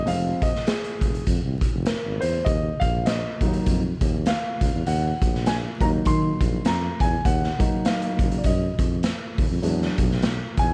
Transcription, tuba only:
0.06 0.31 F1 medium
1.01 1.19 F1 medium
1.27 1.39 F2 medium
1.44 1.57 C2 medium
1.74 1.96 F1 medium
2.05 2.17 G#1 medium
2.22 2.40 E2 medium
2.46 2.71 D#2 loud
2.81 3.24 A#1 medium
3.41 3.59 D#2 medium
3.67 3.92 F2 medium
4.01 4.32 D#2 medium
4.61 4.70 C#2 medium
4.74 4.83 E2 medium
4.86 5.11 D#2 loud
5.22 5.65 A#1 medium
5.81 5.99 D#2 medium
6.06 6.31 D#3 loud
6.41 6.59 A#1 medium
6.65 6.90 F2 medium
7.00 7.18 E2 medium
7.25 7.50 D#2 loud
8.19 8.37 F#1 medium
8.44 8.69 F#2 medium
8.78 9.09 F2 medium
9.38 9.47 D#2 medium
9.50 9.60 F2 medium
9.63 9.88 E2 loud
9.99 10.42 B1 medium
10.57 10.74 E2 medium

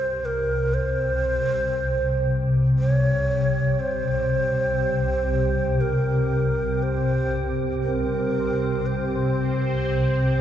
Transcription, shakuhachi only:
0.00 0.26 C5 loud
0.25 0.75 A#4 medium
0.74 2.51 C5 loud
2.79 2.91 C5 loud
2.91 3.81 C#5 loud
3.80 5.82 C5 loud
5.81 6.84 A#4 medium
6.83 7.59 C5 medium
7.83 8.88 A#4 medium
8.86 10.40 C5 medium

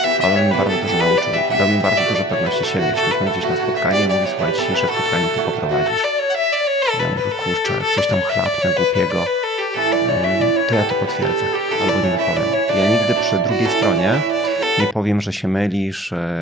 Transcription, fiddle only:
0.04 0.20 E5 loud
0.20 0.38 E5 medium
0.37 0.53 C#5 medium
0.51 0.67 B4 medium
0.68 0.83 A4 medium
0.84 1.02 A4 loud
1.00 1.19 B4 loud
1.17 1.35 D5 loud
1.33 1.49 E5 medium
1.49 1.80 E5 loud
1.82 1.99 E5 loud
1.97 2.14 D5 loud
2.15 2.22 D5 medium
2.30 2.48 C#5 medium
2.46 2.65 B4 medium
2.63 2.78 A4 medium
2.79 2.93 F#4 medium
2.95 3.13 A4 loud
3.11 3.28 B4 medium
3.27 3.44 A4 medium
3.43 3.75 F#4 medium
3.76 3.83 E5 medium
3.92 4.08 D5 loud
4.09 4.27 D5 medium
4.25 4.36 C#5 medium
4.36 4.60 B4 medium
4.36 4.41 C#5 medium
4.58 4.76 A4 medium
4.74 4.89 B4 loud
4.90 5.51 A4 loud
5.70 5.88 F#4 medium
5.86 6.05 A4 loud
6.04 6.20 D5 medium
6.19 6.32 C#5 medium
6.30 6.36 F#5 medium
6.34 6.54 E5 loud
6.53 6.68 D5 loud
6.67 6.84 C#5 loud
6.82 7.01 A4 loud
6.99 7.15 B4 medium
7.16 7.33 B4 medium
7.32 7.66 A4 medium
7.65 7.80 G4 medium
7.81 7.99 A4 loud
7.98 8.14 D5 loud
8.12 8.31 C#5 medium
8.29 8.47 E5 medium
8.46 8.63 D5 loud
8.62 8.78 C#5 loud
8.77 8.94 B4 loud
8.95 9.12 B4 medium
9.10 9.28 D5 medium
9.26 9.45 B4 medium
9.43 9.60 A4 medium
9.58 9.75 G4 medium
9.74 9.94 A4 loud
9.92 10.10 D5 medium
10.08 10.25 C#5 medium
10.24 10.43 E5 loud
10.41 10.58 D5 medium
10.56 10.75 C#5 medium
10.73 10.92 A4 loud
10.90 11.06 B4 medium
11.06 11.24 B4 medium
11.22 11.56 A4 medium
11.55 11.73 G4 medium
11.72 11.90 A4 loud
11.89 12.05 D5 medium
12.04 12.18 C#5 medium
12.19 12.38 E5 medium
12.36 12.55 D5 medium
12.53 12.71 C#5 medium
12.69 13.34 D5 loud
13.49 13.67 F#4 medium
13.66 13.84 A4 loud
13.82 14.00 D5 medium
13.98 14.15 C#5 medium
14.13 14.30 E5 medium
14.31 14.48 D5 medium
14.47 14.64 C#5 loud
14.63 14.81 A4 loud
14.80 14.91 B4 loud

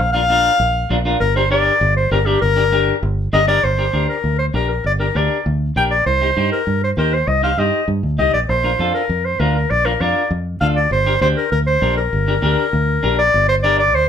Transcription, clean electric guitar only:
0.14 0.20 D4 medium
0.14 0.20 F4 medium
0.14 0.20 A#4 medium
0.30 0.51 D4 medium
0.30 0.51 F4 medium
0.30 0.51 A#4 medium
0.90 0.96 D4 medium
0.90 0.96 F4 medium
0.90 0.96 A#4 medium
1.05 1.16 D4 medium
1.05 1.16 F4 medium
1.05 1.16 A#4 medium
1.36 1.41 D4 medium
1.36 1.41 G4 medium
1.36 1.42 A#4 medium
1.51 1.72 D4 medium
1.51 1.72 G4 medium
1.51 1.72 A#4 medium
2.11 2.17 D4 medium
2.11 2.17 G4 medium
2.11 2.17 A#4 medium
2.26 2.37 D4 medium
2.26 2.37 G4 soft
2.26 2.38 A#4 medium
2.56 2.62 D4 medium
2.56 2.62 G4 medium
2.56 2.63 A#4 medium
2.72 2.93 D4 medium
2.72 2.94 G4 medium
2.72 2.94 A#4 medium
3.33 3.38 D4 medium
3.33 3.39 G4 medium
3.33 3.39 A#4 medium
3.48 3.59 D4 medium
3.48 3.59 G4 medium
3.48 3.59 A#4 medium
3.78 3.84 D4 medium
3.78 3.84 G4 medium
3.78 3.84 A#4 medium
3.93 4.15 D4 medium
3.93 4.15 G4 medium
3.93 4.15 A#4 medium
4.54 4.70 D4 medium
4.54 4.70 G4 medium
4.54 4.71 A#4 medium
5.00 5.05 D4 medium
5.00 5.05 G4 medium
5.00 5.05 A#4 medium
5.16 5.37 D4 medium
5.16 5.37 G4 medium
5.16 5.37 A#4 medium
5.76 5.92 D4 medium
5.76 5.92 G4 medium
5.76 5.93 A#4 medium
6.22 6.27 D#4 medium
6.22 6.27 G4 medium
6.22 6.27 C5 medium
6.36 6.58 D#4 medium
6.36 6.58 G4 medium
6.36 6.58 C5 medium
6.98 7.13 D#4 medium
6.98 7.14 G4 medium
6.98 7.14 C5 medium
7.43 7.48 D#4 medium
7.43 7.49 G4 soft
7.43 7.49 C5 medium
7.58 7.80 D#4 medium
7.58 7.80 G4 medium
7.58 7.80 C5 medium
8.18 8.35 D#4 medium
8.18 8.35 G4 medium
8.18 8.35 D#5 medium
8.64 8.69 D4 medium
8.64 8.70 F4 soft
8.64 8.70 A#4 medium
8.79 9.01 D4 medium
8.79 9.01 F4 medium
8.79 9.01 A4 medium
9.40 9.56 D4 medium
9.40 9.56 F4 medium
9.40 9.56 A#4 medium
9.85 9.91 D4 medium
9.85 9.91 F4 medium
9.85 9.91 A#4 medium
10.01 10.22 D4 medium
10.01 10.22 F4 medium
10.01 10.23 A#4 medium
10.61 10.77 D4 medium
10.61 10.78 F4 medium
10.61 10.78 A4 medium
11.06 11.12 D4 medium
11.06 11.12 G4 medium
11.06 11.12 A#4 medium
11.21 11.43 D4 medium
11.21 11.43 G4 medium
11.21 11.44 C5 medium
11.82 11.98 D4 medium
11.82 11.98 G4 medium
11.82 11.99 A#4 medium
12.28 12.33 D4 medium
12.28 12.33 G4 medium
12.28 12.34 A#4 medium
12.42 12.64 D4 medium
12.42 12.64 G4 medium
12.42 12.64 A#4 medium
13.03 13.19 D4 medium
13.03 13.19 G4 medium
13.03 13.20 A#4 medium
13.64 13.80 D4 medium
13.64 13.80 G4 medium
13.64 13.80 A#4 medium

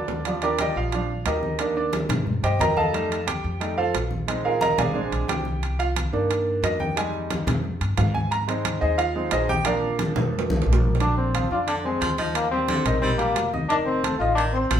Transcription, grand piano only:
0.00 0.20 D3 medium
0.00 0.21 D4 medium
0.00 0.21 D5 medium
0.26 0.92 F3 medium
0.26 0.92 G3 soft
0.26 0.41 D5 medium
0.43 0.59 D4 medium
0.43 0.59 G4 medium
0.43 0.59 A#4 medium
0.43 0.59 D5 medium
0.60 0.76 G4 medium
0.60 0.77 D5 medium
0.60 0.76 D#5 medium
0.60 0.76 G5 medium
0.77 1.23 F4 medium
0.77 1.23 F5 medium
0.93 1.08 F3 soft
0.93 1.08 G3 soft
0.93 1.09 D4 soft
1.26 1.73 D#4 soft
1.26 1.74 G4 medium
1.26 1.74 A#4 medium
1.26 1.73 D#5 medium
1.59 2.08 D#3 medium
1.59 2.08 A#3 soft
1.59 1.75 D4 medium
1.77 1.93 D4 medium
1.77 1.93 D5 medium
2.43 2.60 G4 medium
2.43 2.60 C5 medium
2.43 2.59 D#5 medium
2.43 2.59 G5 medium
2.60 2.77 A#4 medium
2.60 2.76 D#5 medium
2.60 2.77 G5 medium
2.60 2.77 A#5 medium
2.77 3.24 A4 medium
2.77 3.24 D#5 medium
2.77 3.24 F5 medium
2.77 3.24 A5 medium
2.93 3.16 G3 medium
2.93 3.16 A3 medium
2.93 3.17 D#4 medium
3.27 3.75 G4 medium
3.27 3.74 G5 medium
3.60 3.76 G3 soft
3.60 3.76 A3 soft
3.60 3.76 D#4 medium
3.78 3.94 F4 medium
3.78 3.94 A4 medium
3.78 3.94 C5 medium
3.78 3.94 F5 medium
4.28 4.50 G#3 medium
4.28 4.51 C4 soft
4.28 4.51 D#4 medium
4.45 4.62 F4 medium
4.45 4.62 G#4 medium
4.45 4.61 A#4 medium
4.45 4.60 F5 medium
4.61 4.78 A#4 medium
4.61 4.78 D#5 medium
4.61 4.78 F5 medium
4.61 4.78 A#5 medium
4.78 5.26 G#4 medium
4.78 5.26 D5 medium
4.78 5.26 F5 medium
4.78 5.26 G#5 medium
4.94 5.42 G#3 medium
4.94 5.43 C4 soft
4.94 5.43 D4 medium
5.28 5.76 G4 medium
5.28 5.76 G5 medium
5.79 5.90 F4 medium
5.79 5.89 F5 medium
6.12 6.93 D#3 medium
6.12 6.93 A#3 soft
6.12 6.93 D4 medium
6.64 6.80 D#5 medium
6.80 6.97 G5 medium
6.96 7.44 G3 medium
6.96 7.45 G#3 soft
6.96 7.45 D#4 medium
6.96 7.13 G#5 loud
7.97 8.14 F5 medium
8.14 8.31 G#5 medium
8.31 8.41 A#5 medium
8.48 8.96 G#3 medium
8.48 8.96 C4 medium
8.48 8.80 D#4 medium
8.81 8.98 D#4 medium
8.81 8.98 G#4 medium
8.81 8.98 C5 medium
8.81 8.98 D#5 medium
8.98 9.30 F4 medium
8.98 9.30 F5 medium
9.15 9.31 G#3 soft
9.15 9.31 C4 soft
9.15 9.31 D#4 medium
9.32 9.49 D#4 medium
9.32 9.49 G#4 medium
9.32 9.49 C5 medium
9.32 9.49 D#5 medium
9.49 9.66 G4 medium
9.49 9.66 G5 loud
9.65 10.96 F3 medium
9.65 10.96 A#3 soft
9.65 10.97 D4 medium
9.65 9.97 F4 medium
9.65 9.97 A#4 medium
9.65 9.97 D5 medium
9.65 9.97 F5 medium
11.01 11.28 D3 medium
11.01 11.28 D4 medium
11.01 11.29 D5 medium
11.35 11.48 F3 medium
11.35 11.48 F4 medium
11.35 11.49 F5 medium
11.52 11.79 D4 medium
11.52 11.79 D5 medium
11.52 11.80 D6 medium
11.85 12.13 G#3 medium
11.85 12.13 G#4 medium
11.85 12.13 G#5 medium
12.18 12.46 D#4 medium
12.18 12.46 D#5 medium
12.18 12.46 D#6 medium
12.52 12.80 G3 medium
12.52 12.80 G4 medium
12.52 12.80 G5 medium
12.86 13.14 D#3 medium
12.86 13.14 D#4 medium
12.86 13.14 D#5 medium
13.20 13.47 G3 medium
13.20 13.47 G4 medium
13.20 13.48 G5 medium
13.53 13.67 D#4 medium
13.53 13.67 D#5 medium
13.53 13.67 D#6 medium
13.70 13.98 D#3 medium
13.70 13.98 D#4 medium
13.70 13.98 D#5 medium
14.04 14.17 A3 medium
14.04 14.18 A4 medium
14.04 14.18 A5 medium
14.21 14.48 D#4 medium
14.21 14.48 D#5 medium
14.21 14.49 D#6 medium
14.55 14.79 C4 medium
14.55 14.79 C5 medium
14.55 14.79 C6 medium

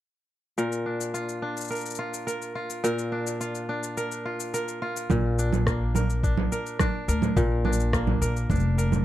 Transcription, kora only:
0.58 2.82 A#2 medium
0.58 1.70 A#4 medium
0.86 1.42 D4 soft
1.14 1.98 F4 medium
1.42 3.11 D4 soft
1.70 2.26 A#4 medium
1.99 2.55 F4 medium
2.27 2.84 A#4 medium
2.55 3.40 F4 medium
2.84 5.09 A#2 medium
2.84 3.97 A#4 medium
3.12 3.69 D4 medium
3.41 4.25 F4 medium
3.69 5.37 D4 medium
3.97 4.53 A#4 medium
4.25 4.82 F4 medium
4.54 5.81 A#4 medium
4.82 6.33 F4 medium
5.10 7.35 A#2 medium
5.39 6.23 D4 medium
5.67 7.92 A#3 medium
5.95 6.52 A#4 medium
6.24 6.80 D4 medium
6.52 7.08 A#4 medium
6.80 7.65 D4 medium
7.08 8.21 A#4 medium
7.37 9.04 A#2 medium
7.65 8.50 D4 medium
7.93 9.04 A#3 medium
8.22 8.78 A#4 medium
8.50 9.04 D4 medium
8.78 9.04 A#4 medium

